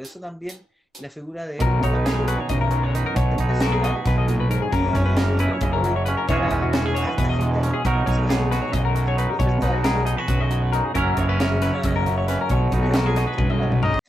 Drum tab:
HH |x---x---x-----|x-x-x-x-x-x-x-|x-x-x-x-x-x-x-|x-x-x-x-x-x-x-|
SD |--------------|----o---------|----o---o-----|----o---------|
T1 |--------------|--------------|--------------|--------------|
T2 |--------------|--------------|--------------|--------------|
FT |--------------|--------------|--------------|--------------|
BD |--------------|o-o-----o-----|o-o-----o-----|o-o-----o-----|

HH |x-x-x-x-x-x-x-|x-x-x-x-x-x-x-|x-x-x-x-x-x-x-|x-x-x-x-x-x-x-|
SD |----o---------|----o-o-------|--o-o---------|----o-o-----o-|
T1 |--------------|--------------|--------------|--------------|
T2 |--------------|--------------|--------------|--------------|
FT |--------------|--------------|--------------|--------------|
BD |o-o-----o-----|o-o-----o-----|o-o-----o-----|o-o-----o-----|

HH |x-x-x-x-------|
SD |----o-o-------|
T1 |--------oo----|
T2 |-----------o--|
FT |------------o-|
BD |o-o-----o----o|